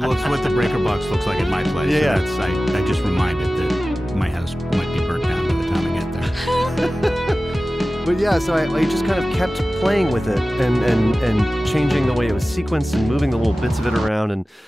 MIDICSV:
0, 0, Header, 1, 6, 480
1, 0, Start_track
1, 0, Key_signature, 4, "major"
1, 0, Tempo, 512821
1, 103, Time_signature, 4, 2, 24, 8
1, 13181, End_track
2, 0, Start_track
2, 0, Title_t, "Lead electric guitar"
2, 0, Program_c, 0, 29
2, 103, Note_on_c, 0, 66, 93
2, 818, Note_off_c, 0, 66, 0
2, 821, Note_on_c, 0, 68, 84
2, 1046, Note_off_c, 0, 68, 0
2, 1062, Note_on_c, 0, 69, 93
2, 1286, Note_off_c, 0, 69, 0
2, 1306, Note_on_c, 0, 66, 80
2, 1751, Note_off_c, 0, 66, 0
2, 2025, Note_on_c, 0, 66, 98
2, 2707, Note_off_c, 0, 66, 0
2, 2738, Note_on_c, 0, 68, 99
2, 2964, Note_off_c, 0, 68, 0
2, 2978, Note_on_c, 0, 66, 87
2, 3663, Note_off_c, 0, 66, 0
2, 4423, Note_on_c, 0, 68, 99
2, 4647, Note_off_c, 0, 68, 0
2, 4667, Note_on_c, 0, 68, 98
2, 4900, Note_off_c, 0, 68, 0
2, 4904, Note_on_c, 0, 66, 96
2, 5142, Note_on_c, 0, 64, 80
2, 5151, Note_off_c, 0, 66, 0
2, 5589, Note_off_c, 0, 64, 0
2, 6353, Note_on_c, 0, 71, 107
2, 6416, Note_off_c, 0, 71, 0
2, 6587, Note_on_c, 0, 71, 100
2, 6827, Note_on_c, 0, 69, 96
2, 6833, Note_off_c, 0, 71, 0
2, 7061, Note_off_c, 0, 69, 0
2, 7065, Note_on_c, 0, 68, 84
2, 7510, Note_off_c, 0, 68, 0
2, 7785, Note_on_c, 0, 64, 87
2, 8509, Note_on_c, 0, 66, 91
2, 8526, Note_off_c, 0, 64, 0
2, 8747, Note_off_c, 0, 66, 0
2, 8750, Note_on_c, 0, 69, 112
2, 8976, Note_off_c, 0, 69, 0
2, 8987, Note_on_c, 0, 69, 96
2, 9432, Note_off_c, 0, 69, 0
2, 9707, Note_on_c, 0, 66, 95
2, 10388, Note_off_c, 0, 66, 0
2, 10422, Note_on_c, 0, 68, 103
2, 10657, Note_off_c, 0, 68, 0
2, 10661, Note_on_c, 0, 66, 92
2, 11345, Note_off_c, 0, 66, 0
2, 13181, End_track
3, 0, Start_track
3, 0, Title_t, "Supersaw synth"
3, 0, Program_c, 1, 81
3, 101, Note_on_c, 1, 49, 80
3, 101, Note_on_c, 1, 54, 72
3, 102, Note_on_c, 1, 57, 72
3, 102, Note_on_c, 1, 66, 90
3, 2004, Note_off_c, 1, 57, 0
3, 2004, Note_off_c, 1, 66, 0
3, 2021, Note_on_c, 1, 63, 88
3, 2024, Note_on_c, 1, 59, 72
3, 3905, Note_off_c, 1, 49, 0
3, 3905, Note_off_c, 1, 54, 0
3, 3923, Note_off_c, 1, 63, 0
3, 3924, Note_off_c, 1, 59, 0
3, 3943, Note_on_c, 1, 64, 89
3, 3944, Note_on_c, 1, 56, 74
3, 3945, Note_on_c, 1, 47, 81
3, 3945, Note_on_c, 1, 52, 73
3, 7746, Note_off_c, 1, 56, 0
3, 7746, Note_off_c, 1, 64, 0
3, 7747, Note_off_c, 1, 47, 0
3, 7747, Note_off_c, 1, 52, 0
3, 7778, Note_on_c, 1, 54, 74
3, 7779, Note_on_c, 1, 49, 81
3, 7779, Note_on_c, 1, 57, 73
3, 7781, Note_on_c, 1, 66, 88
3, 9682, Note_off_c, 1, 57, 0
3, 9683, Note_off_c, 1, 66, 0
3, 9700, Note_on_c, 1, 59, 76
3, 9701, Note_on_c, 1, 63, 85
3, 11583, Note_off_c, 1, 54, 0
3, 11584, Note_off_c, 1, 49, 0
3, 11602, Note_off_c, 1, 59, 0
3, 11603, Note_off_c, 1, 63, 0
3, 11621, Note_on_c, 1, 54, 75
3, 11621, Note_on_c, 1, 57, 74
3, 11622, Note_on_c, 1, 50, 80
3, 11622, Note_on_c, 1, 66, 90
3, 13181, Note_off_c, 1, 50, 0
3, 13181, Note_off_c, 1, 54, 0
3, 13181, Note_off_c, 1, 57, 0
3, 13181, Note_off_c, 1, 66, 0
3, 13181, End_track
4, 0, Start_track
4, 0, Title_t, "Analog synth bass"
4, 0, Program_c, 2, 38
4, 103, Note_on_c, 2, 30, 88
4, 1999, Note_off_c, 2, 30, 0
4, 2022, Note_on_c, 2, 35, 85
4, 3919, Note_off_c, 2, 35, 0
4, 3942, Note_on_c, 2, 28, 86
4, 7759, Note_off_c, 2, 28, 0
4, 7782, Note_on_c, 2, 30, 87
4, 9679, Note_off_c, 2, 30, 0
4, 9702, Note_on_c, 2, 35, 89
4, 11599, Note_off_c, 2, 35, 0
4, 11623, Note_on_c, 2, 38, 87
4, 13181, Note_off_c, 2, 38, 0
4, 13181, End_track
5, 0, Start_track
5, 0, Title_t, "Riser"
5, 0, Program_c, 3, 103
5, 11623, Note_on_c, 3, 60, 77
5, 13181, Note_off_c, 3, 60, 0
5, 13181, End_track
6, 0, Start_track
6, 0, Title_t, "Drums"
6, 103, Note_on_c, 9, 36, 117
6, 105, Note_on_c, 9, 42, 79
6, 196, Note_off_c, 9, 36, 0
6, 199, Note_off_c, 9, 42, 0
6, 227, Note_on_c, 9, 42, 36
6, 320, Note_off_c, 9, 42, 0
6, 345, Note_on_c, 9, 42, 78
6, 439, Note_off_c, 9, 42, 0
6, 465, Note_on_c, 9, 42, 50
6, 559, Note_off_c, 9, 42, 0
6, 585, Note_on_c, 9, 38, 119
6, 585, Note_on_c, 9, 42, 76
6, 679, Note_off_c, 9, 38, 0
6, 679, Note_off_c, 9, 42, 0
6, 822, Note_on_c, 9, 36, 61
6, 825, Note_on_c, 9, 42, 78
6, 916, Note_off_c, 9, 36, 0
6, 918, Note_off_c, 9, 42, 0
6, 945, Note_on_c, 9, 42, 52
6, 1039, Note_off_c, 9, 42, 0
6, 1062, Note_on_c, 9, 36, 118
6, 1064, Note_on_c, 9, 42, 83
6, 1156, Note_off_c, 9, 36, 0
6, 1158, Note_off_c, 9, 42, 0
6, 1185, Note_on_c, 9, 38, 34
6, 1279, Note_off_c, 9, 38, 0
6, 1303, Note_on_c, 9, 36, 107
6, 1306, Note_on_c, 9, 42, 74
6, 1396, Note_off_c, 9, 36, 0
6, 1399, Note_off_c, 9, 42, 0
6, 1426, Note_on_c, 9, 42, 51
6, 1519, Note_off_c, 9, 42, 0
6, 1546, Note_on_c, 9, 38, 125
6, 1546, Note_on_c, 9, 42, 78
6, 1639, Note_off_c, 9, 38, 0
6, 1639, Note_off_c, 9, 42, 0
6, 1786, Note_on_c, 9, 42, 77
6, 1879, Note_off_c, 9, 42, 0
6, 1906, Note_on_c, 9, 42, 49
6, 2000, Note_off_c, 9, 42, 0
6, 2023, Note_on_c, 9, 36, 119
6, 2026, Note_on_c, 9, 42, 76
6, 2116, Note_off_c, 9, 36, 0
6, 2119, Note_off_c, 9, 42, 0
6, 2147, Note_on_c, 9, 42, 35
6, 2240, Note_off_c, 9, 42, 0
6, 2267, Note_on_c, 9, 42, 76
6, 2360, Note_off_c, 9, 42, 0
6, 2387, Note_on_c, 9, 42, 51
6, 2480, Note_off_c, 9, 42, 0
6, 2505, Note_on_c, 9, 38, 112
6, 2505, Note_on_c, 9, 42, 75
6, 2599, Note_off_c, 9, 38, 0
6, 2599, Note_off_c, 9, 42, 0
6, 2743, Note_on_c, 9, 36, 107
6, 2746, Note_on_c, 9, 38, 37
6, 2746, Note_on_c, 9, 42, 74
6, 2836, Note_off_c, 9, 36, 0
6, 2839, Note_off_c, 9, 38, 0
6, 2839, Note_off_c, 9, 42, 0
6, 2866, Note_on_c, 9, 42, 51
6, 2960, Note_off_c, 9, 42, 0
6, 2983, Note_on_c, 9, 36, 114
6, 2986, Note_on_c, 9, 42, 76
6, 3076, Note_off_c, 9, 36, 0
6, 3079, Note_off_c, 9, 42, 0
6, 3223, Note_on_c, 9, 36, 65
6, 3225, Note_on_c, 9, 42, 73
6, 3316, Note_off_c, 9, 36, 0
6, 3319, Note_off_c, 9, 42, 0
6, 3345, Note_on_c, 9, 42, 48
6, 3439, Note_off_c, 9, 42, 0
6, 3464, Note_on_c, 9, 38, 120
6, 3464, Note_on_c, 9, 42, 76
6, 3557, Note_off_c, 9, 38, 0
6, 3557, Note_off_c, 9, 42, 0
6, 3585, Note_on_c, 9, 42, 36
6, 3678, Note_off_c, 9, 42, 0
6, 3705, Note_on_c, 9, 42, 77
6, 3798, Note_off_c, 9, 42, 0
6, 3824, Note_on_c, 9, 42, 49
6, 3917, Note_off_c, 9, 42, 0
6, 3943, Note_on_c, 9, 36, 112
6, 3945, Note_on_c, 9, 42, 73
6, 4036, Note_off_c, 9, 36, 0
6, 4039, Note_off_c, 9, 42, 0
6, 4065, Note_on_c, 9, 42, 33
6, 4159, Note_off_c, 9, 42, 0
6, 4185, Note_on_c, 9, 42, 75
6, 4278, Note_off_c, 9, 42, 0
6, 4305, Note_on_c, 9, 42, 50
6, 4399, Note_off_c, 9, 42, 0
6, 4424, Note_on_c, 9, 38, 114
6, 4424, Note_on_c, 9, 42, 71
6, 4517, Note_off_c, 9, 38, 0
6, 4517, Note_off_c, 9, 42, 0
6, 4663, Note_on_c, 9, 36, 59
6, 4664, Note_on_c, 9, 42, 71
6, 4756, Note_off_c, 9, 36, 0
6, 4758, Note_off_c, 9, 42, 0
6, 4784, Note_on_c, 9, 42, 52
6, 4878, Note_off_c, 9, 42, 0
6, 4902, Note_on_c, 9, 36, 115
6, 4904, Note_on_c, 9, 42, 75
6, 4996, Note_off_c, 9, 36, 0
6, 4998, Note_off_c, 9, 42, 0
6, 5025, Note_on_c, 9, 38, 34
6, 5118, Note_off_c, 9, 38, 0
6, 5143, Note_on_c, 9, 36, 103
6, 5143, Note_on_c, 9, 42, 73
6, 5236, Note_off_c, 9, 36, 0
6, 5237, Note_off_c, 9, 42, 0
6, 5264, Note_on_c, 9, 42, 48
6, 5358, Note_off_c, 9, 42, 0
6, 5385, Note_on_c, 9, 38, 119
6, 5385, Note_on_c, 9, 42, 74
6, 5479, Note_off_c, 9, 38, 0
6, 5479, Note_off_c, 9, 42, 0
6, 5624, Note_on_c, 9, 42, 74
6, 5718, Note_off_c, 9, 42, 0
6, 5746, Note_on_c, 9, 42, 48
6, 5839, Note_off_c, 9, 42, 0
6, 5863, Note_on_c, 9, 36, 111
6, 5864, Note_on_c, 9, 42, 71
6, 5957, Note_off_c, 9, 36, 0
6, 5958, Note_off_c, 9, 42, 0
6, 5986, Note_on_c, 9, 42, 34
6, 6079, Note_off_c, 9, 42, 0
6, 6105, Note_on_c, 9, 42, 71
6, 6199, Note_off_c, 9, 42, 0
6, 6224, Note_on_c, 9, 42, 49
6, 6318, Note_off_c, 9, 42, 0
6, 6343, Note_on_c, 9, 38, 105
6, 6343, Note_on_c, 9, 42, 73
6, 6437, Note_off_c, 9, 38, 0
6, 6437, Note_off_c, 9, 42, 0
6, 6583, Note_on_c, 9, 36, 99
6, 6583, Note_on_c, 9, 38, 34
6, 6583, Note_on_c, 9, 42, 75
6, 6677, Note_off_c, 9, 36, 0
6, 6677, Note_off_c, 9, 38, 0
6, 6677, Note_off_c, 9, 42, 0
6, 6704, Note_on_c, 9, 42, 50
6, 6798, Note_off_c, 9, 42, 0
6, 6822, Note_on_c, 9, 42, 75
6, 6824, Note_on_c, 9, 36, 107
6, 6916, Note_off_c, 9, 42, 0
6, 6917, Note_off_c, 9, 36, 0
6, 7063, Note_on_c, 9, 36, 59
6, 7063, Note_on_c, 9, 42, 72
6, 7157, Note_off_c, 9, 36, 0
6, 7157, Note_off_c, 9, 42, 0
6, 7183, Note_on_c, 9, 42, 47
6, 7276, Note_off_c, 9, 42, 0
6, 7304, Note_on_c, 9, 38, 113
6, 7304, Note_on_c, 9, 42, 77
6, 7397, Note_off_c, 9, 38, 0
6, 7397, Note_off_c, 9, 42, 0
6, 7425, Note_on_c, 9, 42, 33
6, 7519, Note_off_c, 9, 42, 0
6, 7544, Note_on_c, 9, 42, 74
6, 7638, Note_off_c, 9, 42, 0
6, 7663, Note_on_c, 9, 42, 48
6, 7757, Note_off_c, 9, 42, 0
6, 7783, Note_on_c, 9, 36, 112
6, 7783, Note_on_c, 9, 42, 76
6, 7877, Note_off_c, 9, 36, 0
6, 7877, Note_off_c, 9, 42, 0
6, 7904, Note_on_c, 9, 42, 35
6, 7998, Note_off_c, 9, 42, 0
6, 8024, Note_on_c, 9, 42, 74
6, 8118, Note_off_c, 9, 42, 0
6, 8144, Note_on_c, 9, 42, 50
6, 8238, Note_off_c, 9, 42, 0
6, 8263, Note_on_c, 9, 38, 105
6, 8263, Note_on_c, 9, 42, 75
6, 8356, Note_off_c, 9, 38, 0
6, 8356, Note_off_c, 9, 42, 0
6, 8503, Note_on_c, 9, 36, 56
6, 8503, Note_on_c, 9, 42, 77
6, 8597, Note_off_c, 9, 36, 0
6, 8597, Note_off_c, 9, 42, 0
6, 8624, Note_on_c, 9, 42, 51
6, 8717, Note_off_c, 9, 42, 0
6, 8743, Note_on_c, 9, 36, 105
6, 8744, Note_on_c, 9, 42, 75
6, 8836, Note_off_c, 9, 36, 0
6, 8837, Note_off_c, 9, 42, 0
6, 8866, Note_on_c, 9, 38, 33
6, 8959, Note_off_c, 9, 38, 0
6, 8983, Note_on_c, 9, 36, 102
6, 8985, Note_on_c, 9, 42, 74
6, 9077, Note_off_c, 9, 36, 0
6, 9078, Note_off_c, 9, 42, 0
6, 9105, Note_on_c, 9, 42, 49
6, 9199, Note_off_c, 9, 42, 0
6, 9225, Note_on_c, 9, 38, 109
6, 9225, Note_on_c, 9, 42, 76
6, 9319, Note_off_c, 9, 38, 0
6, 9319, Note_off_c, 9, 42, 0
6, 9465, Note_on_c, 9, 42, 76
6, 9558, Note_off_c, 9, 42, 0
6, 9585, Note_on_c, 9, 42, 48
6, 9679, Note_off_c, 9, 42, 0
6, 9703, Note_on_c, 9, 36, 114
6, 9704, Note_on_c, 9, 42, 75
6, 9796, Note_off_c, 9, 36, 0
6, 9797, Note_off_c, 9, 42, 0
6, 9825, Note_on_c, 9, 42, 35
6, 9919, Note_off_c, 9, 42, 0
6, 9944, Note_on_c, 9, 42, 78
6, 10038, Note_off_c, 9, 42, 0
6, 10064, Note_on_c, 9, 42, 54
6, 10158, Note_off_c, 9, 42, 0
6, 10186, Note_on_c, 9, 38, 110
6, 10186, Note_on_c, 9, 42, 75
6, 10279, Note_off_c, 9, 38, 0
6, 10279, Note_off_c, 9, 42, 0
6, 10423, Note_on_c, 9, 36, 103
6, 10425, Note_on_c, 9, 38, 33
6, 10425, Note_on_c, 9, 42, 75
6, 10517, Note_off_c, 9, 36, 0
6, 10518, Note_off_c, 9, 38, 0
6, 10518, Note_off_c, 9, 42, 0
6, 10544, Note_on_c, 9, 42, 52
6, 10638, Note_off_c, 9, 42, 0
6, 10663, Note_on_c, 9, 36, 110
6, 10664, Note_on_c, 9, 42, 78
6, 10757, Note_off_c, 9, 36, 0
6, 10757, Note_off_c, 9, 42, 0
6, 10784, Note_on_c, 9, 42, 34
6, 10878, Note_off_c, 9, 42, 0
6, 10903, Note_on_c, 9, 36, 59
6, 10904, Note_on_c, 9, 42, 76
6, 10904, Note_on_c, 9, 48, 60
6, 10996, Note_off_c, 9, 36, 0
6, 10998, Note_off_c, 9, 42, 0
6, 10998, Note_off_c, 9, 48, 0
6, 11025, Note_on_c, 9, 42, 49
6, 11025, Note_on_c, 9, 48, 58
6, 11119, Note_off_c, 9, 42, 0
6, 11119, Note_off_c, 9, 48, 0
6, 11144, Note_on_c, 9, 38, 116
6, 11144, Note_on_c, 9, 42, 80
6, 11144, Note_on_c, 9, 47, 78
6, 11238, Note_off_c, 9, 38, 0
6, 11238, Note_off_c, 9, 42, 0
6, 11238, Note_off_c, 9, 47, 0
6, 11265, Note_on_c, 9, 42, 37
6, 11265, Note_on_c, 9, 47, 70
6, 11359, Note_off_c, 9, 42, 0
6, 11359, Note_off_c, 9, 47, 0
6, 11385, Note_on_c, 9, 42, 78
6, 11479, Note_off_c, 9, 42, 0
6, 11505, Note_on_c, 9, 42, 51
6, 11505, Note_on_c, 9, 45, 82
6, 11599, Note_off_c, 9, 42, 0
6, 11599, Note_off_c, 9, 45, 0
6, 11623, Note_on_c, 9, 36, 114
6, 11626, Note_on_c, 9, 42, 79
6, 11716, Note_off_c, 9, 36, 0
6, 11720, Note_off_c, 9, 42, 0
6, 11746, Note_on_c, 9, 42, 36
6, 11839, Note_off_c, 9, 42, 0
6, 11864, Note_on_c, 9, 42, 80
6, 11958, Note_off_c, 9, 42, 0
6, 11985, Note_on_c, 9, 42, 54
6, 12078, Note_off_c, 9, 42, 0
6, 12104, Note_on_c, 9, 38, 111
6, 12104, Note_on_c, 9, 42, 78
6, 12198, Note_off_c, 9, 38, 0
6, 12198, Note_off_c, 9, 42, 0
6, 12224, Note_on_c, 9, 42, 37
6, 12318, Note_off_c, 9, 42, 0
6, 12343, Note_on_c, 9, 36, 61
6, 12344, Note_on_c, 9, 42, 82
6, 12436, Note_off_c, 9, 36, 0
6, 12438, Note_off_c, 9, 42, 0
6, 12464, Note_on_c, 9, 42, 55
6, 12558, Note_off_c, 9, 42, 0
6, 12583, Note_on_c, 9, 36, 110
6, 12584, Note_on_c, 9, 42, 82
6, 12677, Note_off_c, 9, 36, 0
6, 12678, Note_off_c, 9, 42, 0
6, 12705, Note_on_c, 9, 38, 33
6, 12705, Note_on_c, 9, 42, 35
6, 12799, Note_off_c, 9, 38, 0
6, 12799, Note_off_c, 9, 42, 0
6, 12823, Note_on_c, 9, 36, 105
6, 12825, Note_on_c, 9, 42, 77
6, 12917, Note_off_c, 9, 36, 0
6, 12918, Note_off_c, 9, 42, 0
6, 12944, Note_on_c, 9, 42, 53
6, 13038, Note_off_c, 9, 42, 0
6, 13064, Note_on_c, 9, 38, 120
6, 13064, Note_on_c, 9, 42, 84
6, 13158, Note_off_c, 9, 38, 0
6, 13158, Note_off_c, 9, 42, 0
6, 13181, End_track
0, 0, End_of_file